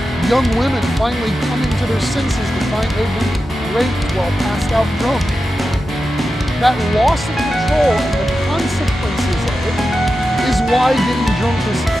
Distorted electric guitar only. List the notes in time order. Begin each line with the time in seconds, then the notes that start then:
Already playing: E3 G#3 B3 E4
0.23 E3 G#3 B3 E4
0.52 F#2 C#3 F#3 A3 C#4
0.81 F#2 C#3 F#3 A3 C#4
1.11 D3 F#3 A3 D4
1.40 D3 F#3 A3 D4
1.71 G2 D3 G3 B3 D4
2.00 G2 D3 G3 B3 D4
2.30 E3 G#3 B3 E4
2.59 E3 G#3 B3 E4
2.89 F#2 C#3 F#3 A3 C#4
3.19 F#2 C#3 F#3 A3 C#4
3.49 D3 F#3 A3 D4
3.79 D3 F#3 A3 D4
4.09 G2 D3 G3 B3 D4
4.39 G2 D3 G3 B3 D4
4.68 E3 G#3 B3 E4
4.99 E3 G#3 B3 E4
5.29 F#2 C#3 F#3 A3 C#4
5.59 F#2 C#3 F#3 A3 C#4
5.88 D3 F#3 A3 D4
6.19 D3 F#3 A3 D4
6.48 B2 F#3 B3 D#4
6.78 B2 F#3 B3 D#4
7.08 A2 E3 A3 C#4 E4
7.37 A2 E3 A3 C#4 E4
7.68 A2 E3 A3 C#4 E4
7.98 A2 E3 A3 C#4 E4
8.28 F#3 A#3 C#4 F#4
8.57 F#3 A#3 C#4 F#4
8.87 F#3 A#3 C#4 F#4
9.17 F#3 A#3 C#4 F#4
9.47 E3 G#3 B3 E4
9.78 E3 G#3 B3 E4
10.08 E3 G#3 B3 E4
10.37 E3 G#3 B3 E4
10.67 D3 F#3 A3 D4
10.97 D3 F#3 A3 D4
11.27 B2 F#3 B3 D#4
11.57 B2 F#3 B3 D#4
11.86 E3 G#3 B3 E4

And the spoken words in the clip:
young women finally coming to their senses to find they'd been raped while passed out drunk. That loss of control and the consequences of it is why getting drunk is a